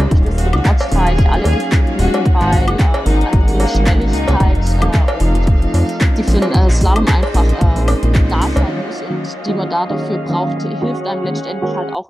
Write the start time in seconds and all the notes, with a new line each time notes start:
0.11 D#1 F#3 A#3 C#4 D#4 F4 F5, kick, closed hi-hat
0.26 closed hi-hat
0.38 F#4, open hi-hat
0.53 C#2 F#3 A#3 C#4 D#4 F#4, closed hi-hat, high woodblock
0.65 kick, clap, closed hi-hat
0.80 closed hi-hat, cowbell
0.91 D#1 F#3 A#3 C#4 D#4 G#4, open hi-hat
1.07 closed hi-hat
1.18 kick, closed hi-hat
1.33 F#3 A#3 C#4 D#4 G#4, closed hi-hat
1.44 D#2 G#4, open hi-hat, cowbell
1.60 closed hi-hat
1.72 F#3 A#3 C#4 D#4 F4, kick, clap, closed hi-hat
1.87 closed hi-hat
1.98 D#1 F#4, open hi-hat
2.14 closed hi-hat, cowbell
2.25 G#1 G#3 A#3 C#4 D#4 F#4 G#4 F#5, kick, closed hi-hat
2.40 G#1 F#4, clap, closed hi-hat
2.52 kick, open hi-hat
2.67 F#1 G#3 A#3 C#4 D#4 G#4, closed hi-hat, high woodblock
2.79 kick, clap, closed hi-hat
2.94 closed hi-hat, cowbell
3.06 G#1 G#3 A#3 C#4 D#4 A#4, open hi-hat
3.21 closed hi-hat
3.33 G#1, kick, closed hi-hat
3.47 G#3 A#3 C#4 D#4 A#4, open hi-hat
3.60 A#3, open hi-hat, cowbell
3.74 G#1, closed hi-hat
3.86 G#3 A#3 C#4 D#4 F#4, kick, clap, closed hi-hat
4.02 closed hi-hat
4.13 C#2 D#4, open hi-hat
4.28 C#2, closed hi-hat, cowbell
4.40 F1 F3 A3 C4 D#4 F4 A4 F5, kick, closed hi-hat
4.55 closed hi-hat
4.67 open hi-hat
4.81 D#1 F3 A3 C4 D#4 A4, closed hi-hat, high woodblock
4.94 kick, clap, closed hi-hat
5.08 closed hi-hat, cowbell
5.20 F1 F3 A3 C4 D#4 F4, open hi-hat
5.35 closed hi-hat
5.47 kick, closed hi-hat
5.62 F3 A3 C4 D#4 F4, closed hi-hat
5.74 F2, open hi-hat, cowbell
5.89 closed hi-hat
6.00 G#3 C4 C#4 D#4 F4, kick, clap, closed hi-hat
6.16 closed hi-hat
6.27 A#1 G#4 C5 D#5, open hi-hat
6.42 closed hi-hat, cowbell
6.54 A#1 G#3 C4 C#4 D#4 F4, kick, closed hi-hat
6.69 A#1, clap, closed hi-hat
6.81 kick, open hi-hat
6.96 G#1 G#3 C4 C#4 D#4 G#4, closed hi-hat, high woodblock
7.08 kick, clap, closed hi-hat
7.23 closed hi-hat, cowbell
7.34 A#1 G#3 C4 C#4 D#4 A#4, open hi-hat
7.49 closed hi-hat
7.61 A#1, kick, closed hi-hat
7.76 G#3 C4 C#4 D#4 A#4, open hi-hat
7.88 open hi-hat, cowbell, high woodblock
8.03 A#1, closed hi-hat
8.14 G#3 C4 C#4 D#4 F4, kick, clap, closed hi-hat
8.30 closed hi-hat
8.41 C#2, open hi-hat
8.56 C#2, closed hi-hat, cowbell
8.68 D#3 F#3 A#3 C#4 D#4 F4 F#4 C#5 D#5 F5, closed hi-hat
9.10 D#3 F#3 A#3 C#4 F#4, closed hi-hat
9.22 closed hi-hat
9.48 D#3 F#3 A#3 C#4 D#4 F4 F#4 G#4 D#5
9.64 closed hi-hat
9.75 closed hi-hat
9.90 D#3 F#3 A#3 C#4 D#4 F4 F#4 G#4 C#5
10.17 closed hi-hat
10.29 D#3 F#3 A#3 C#4 F5, muted clean electric guitar stroke, closed hi-hat
10.43 muted clean electric guitar stroke
10.55 muted clean electric guitar stroke
10.71 closed hi-hat
10.82 D#3 G#3 A#3 C#4 F#4 G#4 C#5 F#5, closed hi-hat
11.24 D#3 G#3 A#3 C#4 G#4, closed hi-hat
11.36 closed hi-hat
11.62 D#3 G#3 A#3 C#4 F#4 G#4 A#4 C#5
11.78 closed hi-hat
11.90 closed hi-hat